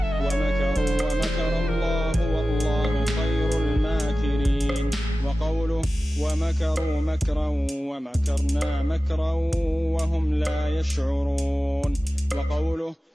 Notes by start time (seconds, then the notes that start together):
Already playing: F#1 F#3 C#4 E4 A4 G#5
0.03 E5
0.12 D#5
0.21 E5
0.30 C#5, closed hi-hat
0.76 E1 C5, closed hi-hat
0.87 closed hi-hat
0.99 cross-stick, closed hi-hat
1.10 closed hi-hat
1.21 E3 C4 D4 E4 G4 G#4 C5 D5 G5, snare, closed hi-hat
1.69 A#4
2.12 A1 A2 E3 G#3 A3 C#4 G#4 B4, kick, closed hi-hat
2.17 C#5
2.60 closed hi-hat
2.85 cross-stick
3.07 snare, closed hi-hat
3.52 closed hi-hat
3.76 A1, kick
4.00 closed hi-hat
4.45 A1, kick, closed hi-hat
4.60 closed hi-hat
4.69 cross-stick
4.76 closed hi-hat
4.92 snare, closed hi-hat
5.83 C#2, kick, closed hi-hat, crash
6.30 closed hi-hat
6.76 cross-stick, closed hi-hat
7.21 C#2, kick, closed hi-hat
7.69 closed hi-hat
8.14 C#2, closed hi-hat
8.26 closed hi-hat
8.37 closed hi-hat
8.49 closed hi-hat
8.61 cross-stick, closed hi-hat
9.53 C#2, kick, closed hi-hat
9.99 closed hi-hat
10.45 cross-stick, closed hi-hat
10.90 closed hi-hat
11.38 closed hi-hat
11.84 C#2, kick, closed hi-hat
11.95 closed hi-hat
12.07 closed hi-hat
12.18 closed hi-hat
12.30 cross-stick, closed hi-hat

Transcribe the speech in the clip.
ومكروا ومكر الله والله خير الماكرين وقوله ومكروا مكرا ومكرنا مكرا وهم لا يشعرون وقوله